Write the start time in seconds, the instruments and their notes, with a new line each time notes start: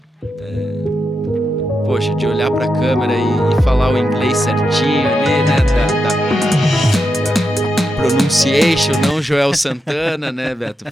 0.22 supersaw synth G#2 D#3 B3 G#4, string section G#4, felt piano B4, closed hi-hat
0.43 closed hi-hat
0.54 felt piano B4, closed hi-hat
0.64 closed hi-hat
0.85 felt piano G#4, closed hi-hat
1.06 string section D#5, closed hi-hat
1.27 felt piano A#4
1.38 closed hi-hat
1.48 closed hi-hat
1.69 felt piano C#5
1.79 string section A#5
1.90 felt piano G#4, closed hi-hat
2.11 closed hi-hat
2.22 felt piano G#4, closed hi-hat
2.32 closed hi-hat
2.53 felt piano D#4, closed hi-hat
2.74 closed hi-hat
2.95 felt piano F#4
3.06 closed hi-hat
3.16 closed hi-hat
3.37 felt piano A#4
3.58 felt piano B4, kick, closed hi-hat
3.79 closed hi-hat
3.90 felt piano B4, closed hi-hat
4.00 closed hi-hat
4.21 felt piano G#4, closed hi-hat
4.37 string section G#5
4.42 closed hi-hat
4.63 felt piano A#4
4.74 closed hi-hat
4.84 closed hi-hat
5.05 felt piano C#5
5.26 felt piano B4, closed hi-hat
5.47 closed hi-hat
5.58 felt piano B4, kick, closed hi-hat
5.68 closed hi-hat
5.89 felt piano G#4, closed hi-hat
6.10 closed hi-hat, reverse cymbal
6.31 felt piano F#4, high tom
6.42 closed hi-hat, high tom
6.52 closed hi-hat, mid tom
6.63 mid tom
6.73 felt piano E4
6.84 mid tom
6.94 supersaw synth G#2 D#3 B3 G#4, felt piano B4, snare, closed hi-hat, riser
7.15 closed hi-hat
7.25 felt piano B4, closed hi-hat
7.36 snare, closed hi-hat
7.57 felt piano G#4, closed hi-hat
7.78 snare, closed hi-hat
7.98 felt piano A#4
8.09 closed hi-hat
8.20 snare, closed hi-hat
8.41 felt piano C#5
8.53 string section A#5
8.61 felt piano G#4, snare, closed hi-hat
8.82 closed hi-hat
8.93 felt piano G#4, closed hi-hat
9.03 snare, closed hi-hat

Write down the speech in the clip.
é, poxa, de olhar para a câmera e, e falar o inglês certinho ali, né? da, da, da- que a, a pronunciation, não Joel Santana, né, Beto?